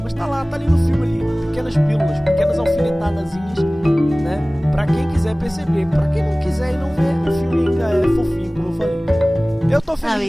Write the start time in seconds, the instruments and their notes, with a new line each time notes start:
Already playing: upright bass A1, steel-string acoustic guitar A2 E3 E4, marimba C#5
0.16 steel-string acoustic guitar C#4
0.42 steel-string acoustic guitar E4
0.67 upright bass E2, steel-string acoustic guitar E3
0.93 upright bass A1, steel-string acoustic guitar C#4
1.20 upright bass A1, steel-string acoustic guitar A4
1.47 steel-string acoustic guitar E4
1.72 upright bass D2, steel-string acoustic guitar D3 E4
2.00 steel-string acoustic guitar F#4, marimba E5
2.26 steel-string acoustic guitar F#3, marimba C#5
2.38 marimba D5
2.52 steel-string acoustic guitar E4
2.66 marimba C#5
2.78 upright bass E2, steel-string acoustic guitar E3 G4, marimba B4
3.05 upright bass E2, steel-string acoustic guitar G4
3.32 steel-string acoustic guitar F#3
3.57 steel-string acoustic guitar E3, marimba G4
3.83 upright bass D2, steel-string acoustic guitar D3 A3, marimba E4
3.98 marimba D4
4.11 steel-string acoustic guitar F#4
4.37 steel-string acoustic guitar C#3
4.63 steel-string acoustic guitar D3
4.87 upright bass E2, steel-string acoustic guitar E3 G4
5.15 upright bass E2, steel-string acoustic guitar G4
5.41 steel-string acoustic guitar F#3
5.67 steel-string acoustic guitar E3
5.91 upright bass D2, steel-string acoustic guitar D3 D4
6.19 steel-string acoustic guitar F#4
6.45 steel-string acoustic guitar F#3
6.72 steel-string acoustic guitar D4
6.97 upright bass E2, steel-string acoustic guitar E3 G4
7.23 upright bass E2, steel-string acoustic guitar D4, marimba G4
7.50 steel-string acoustic guitar B3, marimba E4
7.67 marimba G4
7.76 steel-string acoustic guitar D4
7.92 marimba F#4
8.02 upright bass A1, steel-string acoustic guitar A2 C#4, marimba E4
8.31 steel-string acoustic guitar C#4
8.55 steel-string acoustic guitar E3
8.81 steel-string acoustic guitar E4, marimba B4
9.08 upright bass E2, steel-string acoustic guitar A2 A4, marimba C#5
9.21 marimba C#5
9.35 upright bass A1, steel-string acoustic guitar E4
9.61 upright bass B1, steel-string acoustic guitar E3